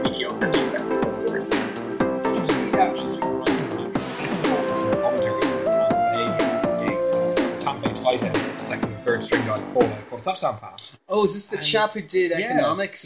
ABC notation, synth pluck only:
X:1
M:4/4
L:1/16
Q:1/4=123
K:Cmix
V:1 name="Synth pluck"
[CEAc]2 z [CEAc]3 z [CEAc]6- [CEAc] z2 | [CEGc]2 [CEGA]3 z [CEGc]6- [CEGc] z3 | z16 | z16 |
z16 | z16 |]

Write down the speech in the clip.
mediocre defenses and worse. Did you see, uh, actually, speaking of Ryan Fitzpatrick, I don't know if you caught this in the commentary in the Tampa Bay uh, game. Uh, the Tampa Bay tight end, second or third string guy, caught a, caught a touchdown pass. Oh, is this the And- chap who did Yeah, economics?